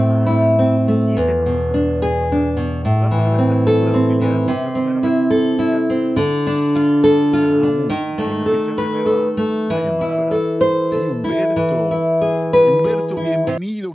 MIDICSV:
0, 0, Header, 1, 2, 480
1, 0, Start_track
1, 0, Key_signature, 0, "minor"
1, 0, Tempo, 906344
1, 619, Tempo, 858369
1, 1099, Tempo, 828729
1, 1580, Time_signature, 4, 2, 24, 8
1, 3499, Tempo, 869565
1, 4939, Tempo, 917431
1, 5899, Tempo, 953895
1, 7390, End_track
2, 0, Start_track
2, 0, Title_t, "Nylon-string guitar"
2, 0, Program_c, 0, 24
2, 0, Note_on_c, 0, 45, 44
2, 0, Note_on_c, 0, 57, 35
2, 0, Note_on_c, 0, 60, 35
2, 140, Note_on_c, 0, 64, 47
2, 305, Note_off_c, 0, 60, 0
2, 311, Note_on_c, 0, 60, 35
2, 399, Note_off_c, 0, 64, 0
2, 459, Note_off_c, 0, 57, 0
2, 466, Note_on_c, 0, 57, 32
2, 600, Note_off_c, 0, 45, 0
2, 618, Note_on_c, 0, 40, 45
2, 620, Note_off_c, 0, 57, 0
2, 623, Note_off_c, 0, 60, 0
2, 782, Note_on_c, 0, 47, 31
2, 938, Note_on_c, 0, 62, 38
2, 1096, Note_on_c, 0, 68, 53
2, 1262, Note_off_c, 0, 62, 0
2, 1269, Note_on_c, 0, 62, 36
2, 1356, Note_off_c, 0, 68, 0
2, 1405, Note_off_c, 0, 47, 0
2, 1412, Note_on_c, 0, 47, 35
2, 1556, Note_off_c, 0, 40, 0
2, 1572, Note_off_c, 0, 47, 0
2, 1574, Note_on_c, 0, 45, 45
2, 1584, Note_off_c, 0, 62, 0
2, 1727, Note_on_c, 0, 52, 39
2, 1885, Note_on_c, 0, 60, 38
2, 2049, Note_on_c, 0, 69, 55
2, 2198, Note_off_c, 0, 60, 0
2, 2205, Note_on_c, 0, 60, 40
2, 2308, Note_off_c, 0, 69, 0
2, 2359, Note_off_c, 0, 52, 0
2, 2366, Note_on_c, 0, 52, 37
2, 2509, Note_off_c, 0, 45, 0
2, 2518, Note_on_c, 0, 48, 52
2, 2530, Note_off_c, 0, 52, 0
2, 2531, Note_off_c, 0, 60, 0
2, 2676, Note_on_c, 0, 60, 37
2, 2839, Note_on_c, 0, 64, 45
2, 2997, Note_on_c, 0, 69, 60
2, 3155, Note_off_c, 0, 64, 0
2, 3161, Note_on_c, 0, 64, 47
2, 3263, Note_off_c, 0, 69, 0
2, 3333, Note_off_c, 0, 60, 0
2, 3340, Note_on_c, 0, 60, 43
2, 3468, Note_off_c, 0, 48, 0
2, 3493, Note_off_c, 0, 64, 0
2, 3495, Note_on_c, 0, 50, 59
2, 3502, Note_off_c, 0, 60, 0
2, 3662, Note_on_c, 0, 62, 47
2, 3821, Note_on_c, 0, 65, 47
2, 3977, Note_on_c, 0, 69, 64
2, 4134, Note_off_c, 0, 65, 0
2, 4140, Note_on_c, 0, 65, 46
2, 4237, Note_off_c, 0, 69, 0
2, 4297, Note_off_c, 0, 62, 0
2, 4304, Note_on_c, 0, 62, 42
2, 4434, Note_off_c, 0, 50, 0
2, 4451, Note_on_c, 0, 51, 61
2, 4456, Note_off_c, 0, 65, 0
2, 4459, Note_off_c, 0, 62, 0
2, 4608, Note_on_c, 0, 57, 41
2, 4763, Note_on_c, 0, 69, 45
2, 4938, Note_on_c, 0, 71, 64
2, 5079, Note_off_c, 0, 69, 0
2, 5086, Note_on_c, 0, 69, 43
2, 5196, Note_off_c, 0, 71, 0
2, 5243, Note_off_c, 0, 57, 0
2, 5249, Note_on_c, 0, 57, 42
2, 5399, Note_off_c, 0, 51, 0
2, 5417, Note_off_c, 0, 57, 0
2, 5417, Note_off_c, 0, 69, 0
2, 5421, Note_on_c, 0, 52, 53
2, 5583, Note_on_c, 0, 64, 43
2, 5741, Note_on_c, 0, 69, 40
2, 5895, Note_on_c, 0, 72, 54
2, 6045, Note_off_c, 0, 69, 0
2, 6051, Note_on_c, 0, 69, 37
2, 6148, Note_off_c, 0, 72, 0
2, 6209, Note_off_c, 0, 64, 0
2, 6215, Note_on_c, 0, 64, 35
2, 6355, Note_off_c, 0, 52, 0
2, 6374, Note_off_c, 0, 69, 0
2, 6376, Note_off_c, 0, 64, 0
2, 6376, Note_on_c, 0, 52, 52
2, 6551, Note_on_c, 0, 64, 32
2, 6704, Note_on_c, 0, 68, 37
2, 6864, Note_on_c, 0, 71, 52
2, 7018, Note_off_c, 0, 68, 0
2, 7024, Note_on_c, 0, 68, 36
2, 7120, Note_off_c, 0, 71, 0
2, 7177, Note_off_c, 0, 64, 0
2, 7183, Note_on_c, 0, 64, 36
2, 7320, Note_off_c, 0, 52, 0
2, 7336, Note_on_c, 0, 48, 48
2, 7341, Note_off_c, 0, 64, 0
2, 7342, Note_off_c, 0, 68, 0
2, 7390, Note_off_c, 0, 48, 0
2, 7390, End_track
0, 0, End_of_file